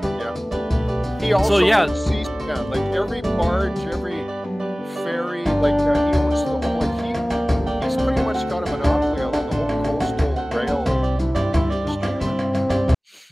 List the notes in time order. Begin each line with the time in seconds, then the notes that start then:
0.02 E2 E3 G3 B3 D4 E4 G4 B4 D5, pandeiro, maracas, surdo
0.20 G4 B4 D5, pandeiro, maracas
0.35 A3, muted cavaquinho stroke, pandeiro, maracas
0.51 E2 B3 D4 G4 B4 D5, pandeiro, maracas, surdo
0.70 B1 B2 E4 G4 B4 D5, pandeiro, maracas, surdo
0.88 G4 B4 D5, pandeiro, maracas
1.04 B3, pandeiro, maracas
1.20 B1 A3 C4 D4 F#4, pandeiro, maracas, surdo
1.38 D2 D3 F#4 A4 C5 D5, pandeiro, maracas, surdo
1.56 A4 C5 D5, pandeiro, maracas
1.72 A3 C4 F#4, muted cavaquinho stroke, pandeiro, maracas, surdo
1.87 D2 A4 C5 D5, pandeiro, maracas
2.06 A1 A2 A3 C4 F#4, pandeiro, maracas, surdo
2.24 A4 C5 D5, pandeiro, maracas
2.40 F#4 A4 C5 D5, pandeiro
2.56 G#1 A4 C5 D5, pandeiro, maracas, surdo
2.74 G1 G2 G3 B3 D4 F#4 G4 B4 D5, pandeiro, maracas, surdo
2.92 G4 B4 D5, pandeiro, maracas
3.07 B3, muted cavaquinho stroke, pandeiro, surdo
3.22 G1 F#3 A3 B3 D4 G4 B4 D5, pandeiro, maracas, surdo
3.42 D2 D3 F#4 G4 B4 D5, pandeiro, maracas, surdo
3.60 F#3 B3 D4 G4 B4 D5, pandeiro, maracas
3.74 G3, pandeiro, maracas
3.92 D2 B3 D4, pandeiro, maracas, surdo
4.10 G2 F#4 G4 B4 D5
4.28 G4 B4 D5
4.43 F#3 B3 D4, muted cavaquinho stroke
4.60 G4 B4 D5
4.78 D3 B3 D4
4.96 G4 B4 D5
5.11 B3 F#4 G4 B4 D5
5.27 G4 B4 D5
5.45 G1 G2 F3 A#3 D4 F4 A#4 D5 G5, pandeiro, tamborim, maracas, surdo
5.63 A#4 D5 G5, pandeiro, maracas
5.79 muted cavaquinho stroke, pandeiro, maracas
5.95 D2 F3 A#3 D4 A#4 D5 G5, pandeiro, tamborim, maracas, surdo
6.13 D2 D3 F4 A#4 D5 G5, pandeiro, tamborim, maracas, surdo
6.31 A#4 D5 G5, pandeiro, maracas
6.45 C4, pandeiro
6.61 F3 A#3 D4 A#4 D5 G5, pandeiro, tamborim, maracas, surdo
6.81 D2 G2 F4 A#4 D5 G5, pandeiro, maracas, surdo
6.99 pandeiro, tamborim, maracas
7.14 F3 A#3 D4, muted cavaquinho stroke, pandeiro, tamborim, maracas, surdo
7.30 D2 A#4 D5 G5, pandeiro, tamborim, maracas, surdo
7.48 G1 D3 F3 A#3 D4, pandeiro, tamborim, maracas, surdo
7.67 A#4 D5 G5, pandeiro, maracas
7.81 F3 A#3 C4 D4 F4 A#4 D5 G5, pandeiro, tamborim
7.97 C2 A#4 D5 G5, pandeiro, maracas, surdo
8.16 D2 D3 A3 C4 D4 F#4 A4 C5 F#5, pandeiro, tamborim, maracas, surdo
8.33 A3 C4 F#4 A4 C5 F#5, pandeiro, maracas
8.50 muted cavaquinho stroke, pandeiro, maracas
8.65 A1 A3 C4 F#4 A4 C5 F#5, pandeiro, tamborim, maracas, surdo
8.84 A1 A2 D4 A4 C5 F#5, pandeiro, tamborim, maracas, surdo
9.02 A4 C5 F#5, pandeiro, maracas
9.16 A3 C4 F#4, pandeiro
9.32 D4 A4 C5 F#5, pandeiro, tamborim, maracas, surdo
9.51 A1 D3 D4 A4 C5 F#5, pandeiro, maracas, surdo
9.69 A3 C4 F#4, pandeiro, tamborim, maracas
9.84 muted cavaquinho stroke, pandeiro, tamborim, maracas
10.00 A1 A3 C4 F#4 A4 C5 F#5, pandeiro, tamborim, maracas, surdo
10.18 D2, pandeiro, tamborim, maracas, surdo
10.36 A4 C5 F#5, pandeiro, maracas
10.51 A3 A#3 C4 D4 F#4 A4 C5 F#5, pandeiro, tamborim
10.67 D2 A4 C5 F#5, pandeiro, maracas, surdo
10.86 C2 C3 G3 C4 D4 E4 G4 C5 D5, pandeiro, tamborim, maracas, surdo
11.03 G4 C5 D5, pandeiro, maracas
11.19 G3 D4 E4, muted cavaquinho stroke, pandeiro, maracas
11.35 G2 G3 D4 E4 G4 C5 D5, pandeiro, tamborim, maracas, surdo
11.53 G2 G3 E4 G4 C5 D5, pandeiro, tamborim, maracas, surdo
11.70 G4 C5 D5, pandeiro, maracas
11.87 D4, pandeiro
12.02 G3 C4 D4 E4 G4 C5 D5, pandeiro, tamborim, maracas, surdo
12.20 G2 C3 E4 G4 C5 D5, pandeiro, maracas, surdo
12.39 pandeiro, tamborim, maracas
12.53 G3 D4 E4, muted cavaquinho stroke, pandeiro, tamborim, maracas
12.69 G2 G4 C5 D5, pandeiro, tamborim, maracas, surdo
12.87 C2 G3 D4 E4, pandeiro, tamborim, maracas, surdo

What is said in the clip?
yeah. He also so, yeah. owns Seaspan. Like every barge, every ferry, like uh, he owns the whole. Like he he's pretty much got a monopoly on, on the whole coastal rail industry, right?